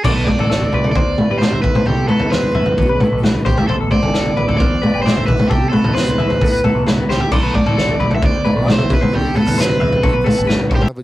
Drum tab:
CC |x---------------|----------------|----------------|----------------|
SD |----o-------o---|----o-------o---|----o-------o---|----o-------o-o-|
T2 |--o-------o-o--o|--o-------o-o--o|--o-------o-o--o|--o-------o-o---|
FT |o--o-oooo----ooo|o--o-oooo-o--ooo|o--o-oooo----ooo|o--o-oooo-o--o-o|
BD |o-o-----o-----o-|--------o-----o-|--o-----o-----o-|o-------o-------|

CC |x---------------|----------------|
SD |----o-------o---|----o-------o---|
T2 |--o-------o-o--o|--o-------o-o--o|
FT |o--o-oooo----ooo|o--o-oooo-o--ooo|
BD |o-o-----o-----o-|--------o-----o-|